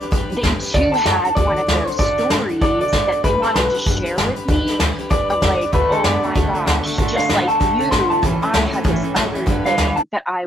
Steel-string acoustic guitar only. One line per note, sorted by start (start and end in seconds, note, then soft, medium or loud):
0.00 0.10 D4 soft
0.00 0.11 G4 medium
0.00 0.11 B4 medium
0.11 0.30 G3 medium
0.11 0.30 D4 loud
0.11 0.30 G4 loud
0.11 0.29 B4 loud
0.30 0.41 D4 medium
0.30 0.42 G4 medium
0.30 0.42 B4 medium
0.42 0.61 G3 medium
0.42 0.61 D4 medium
0.42 0.61 G4 medium
0.42 0.60 B4 medium
0.61 0.73 D4 soft
0.61 0.74 G4 medium
0.61 0.74 B4 medium
0.73 0.93 D3 medium
0.73 0.93 A3 medium
0.73 0.93 D4 medium
0.73 0.92 F#4 loud
0.73 0.91 A4 loud
0.93 1.04 D4 soft
0.93 1.05 F#4 medium
0.93 1.05 A4 medium
1.05 1.24 A3 medium
1.05 1.24 D4 medium
1.05 1.23 F#4 medium
1.05 1.22 A4 medium
1.24 1.36 D4 soft
1.24 1.37 F#4 medium
1.24 1.36 A4 medium
1.36 1.55 D3 medium
1.36 1.55 A3 medium
1.36 1.55 D4 medium
1.36 1.55 F#4 medium
1.36 1.53 A4 loud
1.55 1.66 D4 soft
1.55 1.67 F#4 medium
1.55 1.67 A4 medium
1.67 1.86 A3 medium
1.67 1.86 D4 medium
1.67 1.85 F#4 medium
1.67 1.84 A4 medium
1.85 1.98 D4 soft
1.85 1.98 F#4 soft
1.85 1.98 A4 soft
1.98 2.17 D3 medium
1.98 2.18 A3 medium
1.98 2.17 D4 medium
1.98 2.17 F#4 medium
1.98 2.15 A4 loud
2.16 2.29 D4 soft
2.16 2.30 F#4 medium
2.16 2.29 A4 medium
2.29 2.48 A3 medium
2.29 2.49 F#4 medium
2.49 2.61 D4 medium
2.49 2.62 F#4 medium
2.49 2.61 A4 medium
2.62 2.80 D3 medium
2.62 2.81 A3 medium
2.62 2.80 D4 medium
2.62 2.80 F#4 medium
2.62 2.78 A4 medium
2.80 2.92 D4 soft
2.80 2.92 F#4 medium
2.80 2.92 A4 medium
2.92 3.11 A3 medium
2.92 3.12 D4 medium
2.92 3.11 F#4 medium
2.92 3.10 A4 medium
3.11 3.23 D4 soft
3.11 3.24 F#4 medium
3.11 3.23 A4 soft
3.24 3.43 G3 medium
3.24 3.43 D4 medium
3.24 3.42 G4 medium
3.24 3.41 B4 medium
3.43 3.54 D4 soft
3.43 3.54 G4 soft
3.43 3.55 B4 medium
3.54 3.73 G3 medium
3.54 3.74 D4 medium
3.54 3.73 G4 medium
3.54 3.72 B4 medium
3.73 3.85 D4 soft
3.73 3.85 G4 soft
3.73 3.85 B4 medium
3.85 4.04 G3 medium
3.85 4.05 D4 medium
3.85 4.04 G4 medium
3.85 4.03 B4 medium
4.04 4.15 D4 soft
4.04 4.16 G4 medium
4.04 4.17 B4 medium
4.16 4.35 G3 medium
4.16 4.36 D4 medium
4.16 4.35 G4 medium
4.16 4.34 B4 medium
4.35 4.47 D4 soft
4.35 4.48 G4 medium
4.35 4.48 B4 medium
4.48 4.67 G3 medium
4.48 4.67 D4 medium
4.48 4.66 G4 loud
4.48 4.65 B4 loud
4.66 4.79 D4 soft
4.66 4.79 G4 medium
4.66 4.79 B4 medium
4.79 4.98 G3 medium
4.79 4.99 D4 medium
4.98 5.09 D4 medium
4.98 5.10 G4 medium
4.98 5.10 B4 medium
5.10 5.29 G3 medium
5.10 5.29 D4 medium
5.10 5.29 G4 loud
5.10 5.27 B4 loud
5.29 5.41 D4 soft
5.29 5.41 G4 soft
5.29 5.41 B4 medium
5.41 5.60 G3 medium
5.41 5.61 D4 medium
5.41 5.60 G4 medium
5.41 5.59 B4 medium
5.60 5.72 D4 soft
5.60 5.73 G4 soft
5.60 5.73 B4 medium
5.72 5.92 D3 medium
5.72 5.92 A3 medium
5.72 5.92 D4 medium
5.72 5.91 F#4 medium
5.72 5.90 A4 loud
5.92 6.03 D4 soft
5.92 6.04 F#4 medium
5.92 6.04 A4 medium
6.03 6.23 A3 medium
6.03 6.23 D4 medium
6.03 6.22 F#4 medium
6.23 6.34 D4 medium
6.23 6.35 F#4 medium
6.23 6.35 A4 medium
6.35 6.54 D3 medium
6.35 6.54 A3 medium
6.35 6.54 D4 loud
6.35 6.54 F#4 loud
6.35 6.52 A4 medium
6.54 6.65 D4 medium
6.54 6.67 F#4 medium
6.54 6.66 A4 medium
6.66 6.85 A3 medium
6.66 6.85 D4 medium
6.66 6.86 F#4 medium
6.66 6.85 A4 medium
6.86 6.97 D4 soft
6.86 6.98 F#4 medium
6.86 6.98 A4 medium
6.98 7.17 D3 medium
6.98 7.17 A3 medium
6.98 7.17 D4 loud
6.98 7.17 F#4 loud
6.98 7.16 A4 loud
7.17 7.28 D4 medium
7.17 7.29 F#4 soft
7.17 7.29 A4 medium
7.29 7.48 A3 medium
7.29 7.48 D4 medium
7.29 7.48 F#4 medium
7.48 7.60 D4 soft
7.48 7.60 F#4 soft
7.48 7.60 A4 medium
7.60 7.79 D3 medium
7.60 7.79 A3 medium
7.60 7.79 D4 medium
7.60 7.79 F#4 medium
7.60 7.78 A4 medium
7.79 7.91 D4 soft
7.79 7.91 F#4 soft
7.79 7.91 A4 medium
7.91 8.10 A3 medium
7.91 8.11 D4 medium
7.91 8.10 F#4 medium
7.91 8.09 A4 medium
8.10 8.23 D4 soft
8.10 8.23 F#4 soft
8.10 8.22 A4 medium
8.22 8.41 A2 medium
8.22 8.41 E3 medium
8.22 8.42 A3 medium
8.22 8.41 C#4 medium
8.22 8.41 E4 medium
8.22 8.40 A4 medium
8.41 8.51 A3 medium
8.41 8.52 C#4 medium
8.41 8.53 E4 medium
8.41 8.53 A4 medium
8.53 8.72 A3 medium
8.53 8.72 C#4 medium
8.53 8.71 E4 medium
8.53 8.70 A4 medium
8.72 8.83 A3 medium
8.72 8.83 C#4 medium
8.72 8.83 E4 medium
8.72 8.84 A4 medium
8.83 9.03 A2 medium
8.83 9.03 E3 medium
8.83 9.03 A3 loud
8.83 9.03 C#4 loud
8.83 9.02 E4 loud
8.83 9.01 A4 loud
9.02 9.13 A3 soft
9.02 9.14 C#4 medium
9.02 9.15 E4 medium
9.02 9.15 A4 medium
9.15 9.34 A3 medium
9.15 9.34 C#4 medium
9.15 9.34 E4 medium
9.15 9.33 A4 medium
9.34 9.46 A3 soft
9.34 9.46 C#4 soft
9.34 9.47 E4 medium
9.34 9.47 A4 medium
9.46 9.65 G3 loud
9.46 9.65 D4 medium
9.46 9.65 G4 loud
9.46 9.63 B4 loud
9.65 9.77 D4 soft
9.65 9.77 G4 soft
9.65 9.77 B4 medium
9.77 9.96 G3 medium
9.77 9.97 D4 medium
9.77 9.95 B4 medium
9.97 10.04 D4 soft
9.97 10.04 G4 soft
9.97 10.04 B4 medium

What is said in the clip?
they too had one of those stories that they wanted to share with me of like, oh my gosh, just like you, I had this other thing that I